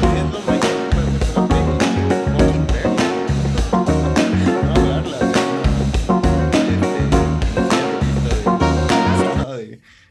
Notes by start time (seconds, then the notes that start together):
0.02 D#2 F#3 A#3 C#4 F4 F#4 A#4, kick, closed hi-hat
0.18 C#4 F4, muted hollow-body jazz guitar stroke
0.33 muted hollow-body jazz guitar stroke, open hi-hat
0.48 F#3 A#3 C#4 D#4 F#4 C5, muted slap bass stroke
0.62 C#4 F4 F#4 A#4, snare, clap, closed hi-hat
0.92 C#2, kick, open hi-hat
1.07 muted hollow-body jazz guitar stroke
1.21 muted hollow-body jazz guitar stroke, kick, closed hi-hat
1.36 F#3 A#3 C#4 D#4, muted hollow-body jazz guitar stroke
1.50 D#2 F#3 A#3 C#4 F#4 G#4 A#4, kick, closed hi-hat
1.67 C#4 F#4 C5
1.80 F#3 A#3 C#4 G#4, muted hollow-body jazz guitar stroke, snare, clap, closed hi-hat
1.96 F#2, muted hollow-body jazz guitar stroke
2.10 C#4 F#4 A#4, closed hi-hat
2.26 C#2, muted hollow-body jazz guitar stroke
2.39 D#2 F#3 A#3 C#4 D#4 F#4 A#4, kick, closed hi-hat
2.54 C#4 F4, muted hollow-body jazz guitar stroke
2.69 muted hollow-body jazz guitar stroke, kick, open hi-hat
2.84 F#3 A#3 C#4 D#4 F#4 C5, muted slap bass stroke
2.99 C4 C#4 F4 A4, snare, clap, closed hi-hat
3.10 C#4 F#4 A#4
3.27 C#2, muted hollow-body jazz guitar stroke, open hi-hat
3.45 muted hollow-body jazz guitar stroke
3.58 muted hollow-body jazz guitar stroke, kick, closed hi-hat
3.72 F#3 A#3 C#4 F4, muted hollow-body jazz guitar stroke
3.86 D#2 F#3 A#3 C#4 D#4 F#4 A#4, closed hi-hat
4.03 C#4 F#4 C5
4.16 F#3 A#3 C#4 D#4, muted hollow-body jazz guitar stroke, snare, clap, closed hi-hat
4.33 F#2, muted hollow-body jazz guitar stroke
4.46 C#4 F#4 A#4, closed hi-hat
4.62 C#2, muted hollow-body jazz guitar stroke
4.75 D#2 F#3 A#3 C#4 F#4 A#4, kick, closed hi-hat
4.91 C#4 F4, muted hollow-body jazz guitar stroke
5.05 muted hollow-body jazz guitar stroke, open hi-hat
5.21 F#3 A#3 C#4 F4 F#4 C5, muted slap bass stroke
5.35 C#4 F4 F#4 A#4, snare, clap, closed hi-hat
5.64 C#2, muted hollow-body jazz guitar stroke, kick, open hi-hat
5.81 muted hollow-body jazz guitar stroke
5.93 muted hollow-body jazz guitar stroke, kick, closed hi-hat
6.09 F#3 A#3 C#4 F4, muted hollow-body jazz guitar stroke
6.23 D#2 F#3 A#3 C#4 F4 F#4 A#4, kick, closed hi-hat
6.39 C#4 F#4 C5
6.52 F#3 A#3 C#4 D#4, snare, clap, closed hi-hat
6.68 F#2, muted hollow-body jazz guitar stroke
6.82 C#4 F#4 A#4, closed hi-hat
6.99 C#2, muted hollow-body jazz guitar stroke
7.12 D#2 F#3 A#3 C#4 F4 F#4 A#4, kick, closed hi-hat
7.28 C#4 F4, muted hollow-body jazz guitar stroke
7.41 muted hollow-body jazz guitar stroke, kick, open hi-hat
7.57 F#3 A#3 C#4 F4 F#4 C5, muted slap bass stroke
7.71 C4 F4 A4, snare, clap, closed hi-hat
7.83 C#4 F#4 A#4
8.01 C#2, muted hollow-body jazz guitar stroke, open hi-hat
8.16 muted hollow-body jazz guitar stroke
8.31 muted hollow-body jazz guitar stroke, kick, closed hi-hat
8.46 F#3 A#3 C#4 F4, muted hollow-body jazz guitar stroke
8.60 D#2 F#3 A#3 C#4 D#4 F4 F#4 A#4, open hi-hat
8.77 C#4 F#4 C5
8.89 F#3 A#3 C#4 D#4 F4 F#4 A#4, snare, clap, closed hi-hat
9.05 F#2, muted hollow-body jazz guitar stroke
9.19 C#4 F#4 A#4, open hi-hat
9.36 C#2, muted hollow-body jazz guitar stroke